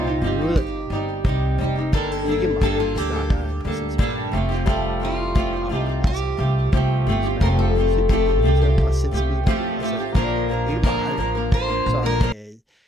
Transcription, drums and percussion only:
0.56 kick
1.25 kick
1.93 kick
2.62 kick
3.30 kick
3.99 kick
4.67 kick
5.36 kick
6.04 kick
6.73 kick
7.41 kick
8.09 kick
8.78 kick
9.47 kick
10.15 kick
10.84 kick
11.52 kick
12.21 kick

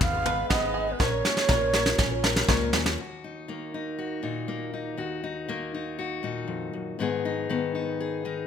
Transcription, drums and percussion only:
0.01 kick, floor tom
0.26 floor tom
0.50 kick, snare
1.00 kick, snare
1.25 snare
1.37 snare
1.49 kick, snare
1.73 snare
1.86 snare
1.98 kick, snare
2.24 snare
2.36 snare
2.48 kick, snare
2.73 snare
2.86 snare

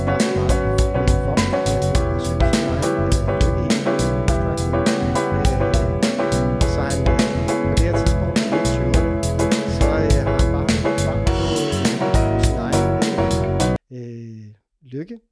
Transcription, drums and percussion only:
0.20 snare, closed hi-hat
0.49 kick, closed hi-hat
0.78 kick, closed hi-hat
1.08 kick, closed hi-hat
1.37 snare, closed hi-hat
1.66 closed hi-hat
1.82 closed hi-hat
1.95 kick, closed hi-hat
2.25 closed hi-hat
2.40 kick
2.53 snare, closed hi-hat
2.82 closed hi-hat
3.12 kick, closed hi-hat
3.41 kick, closed hi-hat
3.70 snare, closed hi-hat
3.99 closed hi-hat
4.28 kick, closed hi-hat
4.57 closed hi-hat
4.86 snare, closed hi-hat
5.15 closed hi-hat
5.45 kick, closed hi-hat
5.74 kick, closed hi-hat
6.03 snare, closed hi-hat
6.32 closed hi-hat
6.61 kick, closed hi-hat
6.90 closed hi-hat
7.06 kick
7.19 snare, closed hi-hat
7.48 closed hi-hat
7.77 kick, closed hi-hat
8.07 kick, closed hi-hat
8.36 snare, closed hi-hat
8.65 closed hi-hat
8.94 kick, closed hi-hat
9.23 closed hi-hat
9.39 closed hi-hat
9.52 snare, closed hi-hat
9.81 kick, closed hi-hat
10.10 kick, closed hi-hat
10.39 kick, closed hi-hat
10.69 snare, closed hi-hat
10.98 closed hi-hat
11.27 kick, crash
11.56 closed hi-hat
11.72 closed hi-hat
11.85 snare, closed hi-hat
12.14 kick, closed hi-hat
12.43 kick, closed hi-hat
12.73 closed hi-hat
13.02 snare, closed hi-hat
13.31 closed hi-hat
13.60 closed hi-hat

